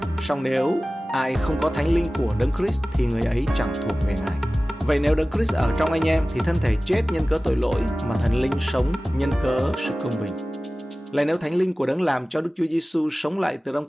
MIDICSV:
0, 0, Header, 1, 4, 480
1, 0, Start_track
1, 0, Key_signature, -5, "major"
1, 0, Tempo, 530973
1, 1223, Time_signature, 4, 2, 24, 8
1, 10482, End_track
2, 0, Start_track
2, 0, Title_t, "Grand piano"
2, 0, Program_c, 0, 0
2, 0, Control_c, 0, 64, 127
2, 0, Note_on_c, 0, 53, 61
2, 0, Note_on_c, 0, 55, 77
2, 0, Note_on_c, 0, 62, 71
2, 0, Note_on_c, 0, 63, 71
2, 0, Note_on_c, 0, 65, 72
2, 0, Note_on_c, 0, 72, 88
2, 509, Note_on_c, 0, 77, 72
2, 729, Note_off_c, 0, 77, 0
2, 749, Note_on_c, 0, 79, 79
2, 970, Note_off_c, 0, 79, 0
2, 989, Note_on_c, 0, 82, 73
2, 1186, Note_off_c, 0, 62, 0
2, 1190, Note_off_c, 0, 63, 0
2, 1194, Note_off_c, 0, 65, 0
2, 1198, Note_off_c, 0, 72, 0
2, 1209, Note_off_c, 0, 82, 0
2, 1211, Note_off_c, 0, 55, 0
2, 1215, Note_on_c, 0, 56, 78
2, 1222, Note_on_c, 0, 61, 69
2, 1230, Note_on_c, 0, 63, 70
2, 1236, Control_c, 0, 64, 0
2, 1237, Note_off_c, 0, 53, 0
2, 1237, Note_on_c, 0, 65, 70
2, 1245, Note_on_c, 0, 72, 84
2, 1411, Control_c, 0, 64, 127
2, 3103, Note_off_c, 0, 56, 0
2, 3107, Note_off_c, 0, 61, 0
2, 3110, Note_off_c, 0, 63, 0
2, 3114, Note_off_c, 0, 65, 0
2, 3118, Note_off_c, 0, 72, 0
2, 3135, Note_on_c, 0, 56, 77
2, 3143, Note_on_c, 0, 61, 73
2, 3151, Note_on_c, 0, 63, 71
2, 3159, Note_on_c, 0, 65, 71
2, 3166, Note_on_c, 0, 73, 88
2, 5023, Note_off_c, 0, 56, 0
2, 5027, Note_off_c, 0, 61, 0
2, 5031, Note_off_c, 0, 63, 0
2, 5035, Note_off_c, 0, 65, 0
2, 5039, Note_off_c, 0, 73, 0
2, 5054, Note_on_c, 0, 55, 74
2, 5062, Note_on_c, 0, 62, 70
2, 5069, Note_on_c, 0, 63, 70
2, 5075, Control_c, 0, 64, 0
2, 5077, Note_on_c, 0, 65, 73
2, 5085, Note_on_c, 0, 70, 87
2, 5210, Control_c, 0, 64, 127
2, 6943, Note_off_c, 0, 55, 0
2, 6946, Note_off_c, 0, 62, 0
2, 6950, Note_off_c, 0, 63, 0
2, 6954, Note_off_c, 0, 65, 0
2, 6958, Note_off_c, 0, 70, 0
2, 6973, Note_on_c, 0, 55, 77
2, 6981, Note_on_c, 0, 62, 70
2, 6988, Note_on_c, 0, 63, 72
2, 6996, Note_on_c, 0, 65, 70
2, 7004, Note_on_c, 0, 67, 85
2, 8158, Note_off_c, 0, 62, 0
2, 8162, Note_off_c, 0, 63, 0
2, 8166, Note_off_c, 0, 65, 0
2, 8170, Note_off_c, 0, 67, 0
2, 8330, Note_on_c, 0, 70, 68
2, 8335, Note_on_c, 0, 62, 55
2, 8422, Note_off_c, 0, 70, 0
2, 8425, Note_off_c, 0, 62, 0
2, 8431, Note_on_c, 0, 74, 77
2, 8437, Note_on_c, 0, 65, 62
2, 8560, Note_off_c, 0, 74, 0
2, 8563, Note_off_c, 0, 65, 0
2, 8571, Note_on_c, 0, 75, 75
2, 8577, Note_on_c, 0, 67, 61
2, 8795, Note_off_c, 0, 75, 0
2, 8798, Note_off_c, 0, 67, 0
2, 8808, Note_on_c, 0, 70, 68
2, 8813, Note_on_c, 0, 62, 57
2, 8862, Note_off_c, 0, 55, 0
2, 8894, Note_on_c, 0, 56, 66
2, 8902, Note_on_c, 0, 61, 66
2, 8909, Note_on_c, 0, 63, 63
2, 8915, Control_c, 0, 64, 0
2, 8917, Note_on_c, 0, 65, 65
2, 8925, Note_on_c, 0, 72, 75
2, 9033, Note_off_c, 0, 70, 0
2, 9036, Note_off_c, 0, 62, 0
2, 9050, Control_c, 0, 64, 127
2, 10482, Note_off_c, 0, 56, 0
2, 10482, Note_off_c, 0, 61, 0
2, 10482, Note_off_c, 0, 63, 0
2, 10482, Note_off_c, 0, 65, 0
2, 10482, Note_off_c, 0, 72, 0
2, 10482, End_track
3, 0, Start_track
3, 0, Title_t, "Log drum bass"
3, 0, Program_c, 1, 39
3, 25, Note_on_c, 1, 39, 100
3, 235, Note_off_c, 1, 39, 0
3, 1222, Note_on_c, 1, 37, 107
3, 1556, Note_off_c, 1, 37, 0
3, 1601, Note_on_c, 1, 37, 99
3, 1900, Note_off_c, 1, 37, 0
3, 1944, Note_on_c, 1, 36, 98
3, 2276, Note_off_c, 1, 36, 0
3, 2424, Note_on_c, 1, 36, 93
3, 2634, Note_off_c, 1, 36, 0
3, 2661, Note_on_c, 1, 32, 92
3, 2873, Note_off_c, 1, 32, 0
3, 2903, Note_on_c, 1, 32, 97
3, 3143, Note_on_c, 1, 37, 103
3, 3157, Note_off_c, 1, 32, 0
3, 3476, Note_off_c, 1, 37, 0
3, 3523, Note_on_c, 1, 37, 109
3, 3822, Note_off_c, 1, 37, 0
3, 3863, Note_on_c, 1, 37, 99
3, 4196, Note_off_c, 1, 37, 0
3, 4344, Note_on_c, 1, 36, 92
3, 4554, Note_off_c, 1, 36, 0
3, 4581, Note_on_c, 1, 36, 96
3, 4793, Note_off_c, 1, 36, 0
3, 4823, Note_on_c, 1, 37, 98
3, 4946, Note_off_c, 1, 37, 0
3, 4964, Note_on_c, 1, 39, 99
3, 5052, Note_off_c, 1, 39, 0
3, 5063, Note_on_c, 1, 39, 111
3, 5396, Note_off_c, 1, 39, 0
3, 5442, Note_on_c, 1, 39, 99
3, 5741, Note_off_c, 1, 39, 0
3, 5783, Note_on_c, 1, 38, 99
3, 6116, Note_off_c, 1, 38, 0
3, 6264, Note_on_c, 1, 38, 99
3, 6474, Note_off_c, 1, 38, 0
3, 6502, Note_on_c, 1, 34, 100
3, 6713, Note_off_c, 1, 34, 0
3, 6744, Note_on_c, 1, 34, 92
3, 6955, Note_off_c, 1, 34, 0
3, 6985, Note_on_c, 1, 39, 110
3, 7317, Note_off_c, 1, 39, 0
3, 7364, Note_on_c, 1, 39, 101
3, 7662, Note_off_c, 1, 39, 0
3, 7704, Note_on_c, 1, 39, 100
3, 8036, Note_off_c, 1, 39, 0
3, 8182, Note_on_c, 1, 38, 94
3, 8393, Note_off_c, 1, 38, 0
3, 8421, Note_on_c, 1, 38, 100
3, 8544, Note_off_c, 1, 38, 0
3, 8662, Note_on_c, 1, 39, 108
3, 8785, Note_off_c, 1, 39, 0
3, 10482, End_track
4, 0, Start_track
4, 0, Title_t, "Drums"
4, 21, Note_on_c, 9, 37, 96
4, 21, Note_on_c, 9, 82, 100
4, 111, Note_off_c, 9, 37, 0
4, 111, Note_off_c, 9, 82, 0
4, 157, Note_on_c, 9, 82, 50
4, 164, Note_on_c, 9, 37, 100
4, 247, Note_off_c, 9, 82, 0
4, 254, Note_off_c, 9, 37, 0
4, 1223, Note_on_c, 9, 36, 122
4, 1223, Note_on_c, 9, 82, 79
4, 1313, Note_off_c, 9, 36, 0
4, 1313, Note_off_c, 9, 82, 0
4, 1358, Note_on_c, 9, 82, 54
4, 1448, Note_off_c, 9, 82, 0
4, 1464, Note_on_c, 9, 37, 101
4, 1464, Note_on_c, 9, 82, 97
4, 1554, Note_off_c, 9, 37, 0
4, 1554, Note_off_c, 9, 82, 0
4, 1601, Note_on_c, 9, 37, 96
4, 1605, Note_on_c, 9, 82, 57
4, 1692, Note_off_c, 9, 37, 0
4, 1695, Note_off_c, 9, 82, 0
4, 1704, Note_on_c, 9, 36, 95
4, 1705, Note_on_c, 9, 82, 77
4, 1795, Note_off_c, 9, 36, 0
4, 1795, Note_off_c, 9, 82, 0
4, 1845, Note_on_c, 9, 82, 58
4, 1935, Note_off_c, 9, 82, 0
4, 1942, Note_on_c, 9, 37, 96
4, 1942, Note_on_c, 9, 82, 99
4, 2032, Note_off_c, 9, 37, 0
4, 2032, Note_off_c, 9, 82, 0
4, 2077, Note_on_c, 9, 82, 51
4, 2083, Note_on_c, 9, 45, 71
4, 2167, Note_off_c, 9, 82, 0
4, 2174, Note_off_c, 9, 45, 0
4, 2180, Note_on_c, 9, 82, 83
4, 2183, Note_on_c, 9, 36, 112
4, 2271, Note_off_c, 9, 82, 0
4, 2274, Note_off_c, 9, 36, 0
4, 2320, Note_on_c, 9, 82, 53
4, 2410, Note_off_c, 9, 82, 0
4, 2419, Note_on_c, 9, 82, 97
4, 2510, Note_off_c, 9, 82, 0
4, 2563, Note_on_c, 9, 82, 58
4, 2564, Note_on_c, 9, 37, 98
4, 2654, Note_off_c, 9, 82, 0
4, 2655, Note_off_c, 9, 37, 0
4, 2661, Note_on_c, 9, 36, 98
4, 2665, Note_on_c, 9, 82, 68
4, 2751, Note_off_c, 9, 36, 0
4, 2755, Note_off_c, 9, 82, 0
4, 2801, Note_on_c, 9, 82, 53
4, 2891, Note_off_c, 9, 82, 0
4, 2909, Note_on_c, 9, 82, 80
4, 2999, Note_off_c, 9, 82, 0
4, 3048, Note_on_c, 9, 82, 58
4, 3138, Note_off_c, 9, 82, 0
4, 3143, Note_on_c, 9, 36, 118
4, 3143, Note_on_c, 9, 82, 82
4, 3233, Note_off_c, 9, 36, 0
4, 3233, Note_off_c, 9, 82, 0
4, 3277, Note_on_c, 9, 82, 53
4, 3368, Note_off_c, 9, 82, 0
4, 3383, Note_on_c, 9, 82, 94
4, 3474, Note_off_c, 9, 82, 0
4, 3522, Note_on_c, 9, 37, 96
4, 3525, Note_on_c, 9, 82, 55
4, 3612, Note_off_c, 9, 37, 0
4, 3615, Note_off_c, 9, 82, 0
4, 3625, Note_on_c, 9, 36, 95
4, 3626, Note_on_c, 9, 82, 73
4, 3715, Note_off_c, 9, 36, 0
4, 3716, Note_off_c, 9, 82, 0
4, 3765, Note_on_c, 9, 82, 57
4, 3855, Note_off_c, 9, 82, 0
4, 3861, Note_on_c, 9, 82, 99
4, 3862, Note_on_c, 9, 37, 95
4, 3952, Note_off_c, 9, 37, 0
4, 3952, Note_off_c, 9, 82, 0
4, 3997, Note_on_c, 9, 82, 52
4, 4004, Note_on_c, 9, 37, 98
4, 4004, Note_on_c, 9, 45, 72
4, 4087, Note_off_c, 9, 82, 0
4, 4094, Note_off_c, 9, 37, 0
4, 4094, Note_off_c, 9, 45, 0
4, 4102, Note_on_c, 9, 82, 87
4, 4104, Note_on_c, 9, 36, 110
4, 4192, Note_off_c, 9, 82, 0
4, 4195, Note_off_c, 9, 36, 0
4, 4241, Note_on_c, 9, 82, 51
4, 4244, Note_on_c, 9, 37, 101
4, 4332, Note_off_c, 9, 82, 0
4, 4334, Note_off_c, 9, 37, 0
4, 4340, Note_on_c, 9, 82, 97
4, 4430, Note_off_c, 9, 82, 0
4, 4483, Note_on_c, 9, 82, 58
4, 4574, Note_off_c, 9, 82, 0
4, 4581, Note_on_c, 9, 36, 99
4, 4584, Note_on_c, 9, 82, 73
4, 4671, Note_off_c, 9, 36, 0
4, 4674, Note_off_c, 9, 82, 0
4, 4721, Note_on_c, 9, 82, 49
4, 4811, Note_off_c, 9, 82, 0
4, 4827, Note_on_c, 9, 82, 78
4, 4918, Note_off_c, 9, 82, 0
4, 4962, Note_on_c, 9, 37, 98
4, 4968, Note_on_c, 9, 82, 62
4, 5053, Note_off_c, 9, 37, 0
4, 5058, Note_off_c, 9, 82, 0
4, 5063, Note_on_c, 9, 36, 126
4, 5063, Note_on_c, 9, 82, 79
4, 5153, Note_off_c, 9, 82, 0
4, 5154, Note_off_c, 9, 36, 0
4, 5198, Note_on_c, 9, 82, 54
4, 5288, Note_off_c, 9, 82, 0
4, 5302, Note_on_c, 9, 37, 101
4, 5303, Note_on_c, 9, 82, 97
4, 5393, Note_off_c, 9, 37, 0
4, 5393, Note_off_c, 9, 82, 0
4, 5440, Note_on_c, 9, 37, 98
4, 5443, Note_on_c, 9, 82, 53
4, 5531, Note_off_c, 9, 37, 0
4, 5534, Note_off_c, 9, 82, 0
4, 5545, Note_on_c, 9, 36, 98
4, 5545, Note_on_c, 9, 82, 76
4, 5635, Note_off_c, 9, 36, 0
4, 5635, Note_off_c, 9, 82, 0
4, 5685, Note_on_c, 9, 82, 56
4, 5775, Note_off_c, 9, 82, 0
4, 5782, Note_on_c, 9, 37, 94
4, 5782, Note_on_c, 9, 82, 98
4, 5872, Note_off_c, 9, 37, 0
4, 5872, Note_off_c, 9, 82, 0
4, 5917, Note_on_c, 9, 82, 50
4, 5924, Note_on_c, 9, 45, 73
4, 6007, Note_off_c, 9, 82, 0
4, 6014, Note_off_c, 9, 45, 0
4, 6022, Note_on_c, 9, 82, 90
4, 6025, Note_on_c, 9, 36, 110
4, 6112, Note_off_c, 9, 82, 0
4, 6115, Note_off_c, 9, 36, 0
4, 6162, Note_on_c, 9, 82, 51
4, 6252, Note_off_c, 9, 82, 0
4, 6261, Note_on_c, 9, 82, 99
4, 6351, Note_off_c, 9, 82, 0
4, 6405, Note_on_c, 9, 82, 59
4, 6406, Note_on_c, 9, 37, 101
4, 6495, Note_off_c, 9, 82, 0
4, 6496, Note_off_c, 9, 37, 0
4, 6502, Note_on_c, 9, 36, 97
4, 6507, Note_on_c, 9, 82, 73
4, 6592, Note_off_c, 9, 36, 0
4, 6597, Note_off_c, 9, 82, 0
4, 6642, Note_on_c, 9, 82, 51
4, 6733, Note_off_c, 9, 82, 0
4, 6749, Note_on_c, 9, 82, 79
4, 6840, Note_off_c, 9, 82, 0
4, 6890, Note_on_c, 9, 82, 60
4, 6981, Note_off_c, 9, 82, 0
4, 6984, Note_on_c, 9, 36, 118
4, 6984, Note_on_c, 9, 82, 81
4, 7074, Note_off_c, 9, 82, 0
4, 7075, Note_off_c, 9, 36, 0
4, 7118, Note_on_c, 9, 82, 55
4, 7208, Note_off_c, 9, 82, 0
4, 7223, Note_on_c, 9, 82, 91
4, 7313, Note_off_c, 9, 82, 0
4, 7364, Note_on_c, 9, 82, 54
4, 7454, Note_off_c, 9, 82, 0
4, 7464, Note_on_c, 9, 82, 75
4, 7465, Note_on_c, 9, 36, 95
4, 7555, Note_off_c, 9, 36, 0
4, 7555, Note_off_c, 9, 82, 0
4, 7604, Note_on_c, 9, 82, 55
4, 7695, Note_off_c, 9, 82, 0
4, 7701, Note_on_c, 9, 37, 91
4, 7701, Note_on_c, 9, 82, 102
4, 7792, Note_off_c, 9, 37, 0
4, 7792, Note_off_c, 9, 82, 0
4, 7837, Note_on_c, 9, 82, 50
4, 7843, Note_on_c, 9, 37, 102
4, 7927, Note_off_c, 9, 82, 0
4, 7934, Note_off_c, 9, 37, 0
4, 7940, Note_on_c, 9, 82, 85
4, 7944, Note_on_c, 9, 36, 107
4, 8030, Note_off_c, 9, 82, 0
4, 8034, Note_off_c, 9, 36, 0
4, 8080, Note_on_c, 9, 82, 49
4, 8083, Note_on_c, 9, 37, 104
4, 8170, Note_off_c, 9, 82, 0
4, 8173, Note_off_c, 9, 37, 0
4, 8179, Note_on_c, 9, 82, 96
4, 8269, Note_off_c, 9, 82, 0
4, 8324, Note_on_c, 9, 82, 58
4, 8414, Note_off_c, 9, 82, 0
4, 8421, Note_on_c, 9, 36, 100
4, 8425, Note_on_c, 9, 82, 72
4, 8511, Note_off_c, 9, 36, 0
4, 8515, Note_off_c, 9, 82, 0
4, 8561, Note_on_c, 9, 82, 51
4, 8651, Note_off_c, 9, 82, 0
4, 8668, Note_on_c, 9, 46, 60
4, 8668, Note_on_c, 9, 82, 74
4, 8759, Note_off_c, 9, 46, 0
4, 8759, Note_off_c, 9, 82, 0
4, 8802, Note_on_c, 9, 37, 94
4, 8808, Note_on_c, 9, 82, 58
4, 8893, Note_off_c, 9, 37, 0
4, 8898, Note_off_c, 9, 82, 0
4, 8903, Note_on_c, 9, 82, 75
4, 8993, Note_off_c, 9, 82, 0
4, 9038, Note_on_c, 9, 82, 49
4, 9128, Note_off_c, 9, 82, 0
4, 9143, Note_on_c, 9, 82, 89
4, 9233, Note_off_c, 9, 82, 0
4, 9285, Note_on_c, 9, 82, 51
4, 9375, Note_off_c, 9, 82, 0
4, 9385, Note_on_c, 9, 82, 69
4, 9476, Note_off_c, 9, 82, 0
4, 9525, Note_on_c, 9, 82, 52
4, 9616, Note_off_c, 9, 82, 0
4, 9621, Note_on_c, 9, 82, 94
4, 9711, Note_off_c, 9, 82, 0
4, 9755, Note_on_c, 9, 82, 46
4, 9846, Note_off_c, 9, 82, 0
4, 9862, Note_on_c, 9, 82, 78
4, 9952, Note_off_c, 9, 82, 0
4, 10001, Note_on_c, 9, 82, 47
4, 10091, Note_off_c, 9, 82, 0
4, 10099, Note_on_c, 9, 82, 91
4, 10190, Note_off_c, 9, 82, 0
4, 10243, Note_on_c, 9, 82, 55
4, 10333, Note_off_c, 9, 82, 0
4, 10342, Note_on_c, 9, 82, 67
4, 10433, Note_off_c, 9, 82, 0
4, 10482, End_track
0, 0, End_of_file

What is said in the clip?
Song nếu ai không có Thánh Linh của Đấng Christ thì người ấy chẳng thuộc về Ngài. Vậy nếu Đấng Christ ở trong anh em thì thân thể chết nhân cớ tội lỗi mà thần linh sống nhân cớ sự công bình. Lại nếu Thánh Linh của Đấng làm cho Đức Chúa Giêsu sống lại từ trong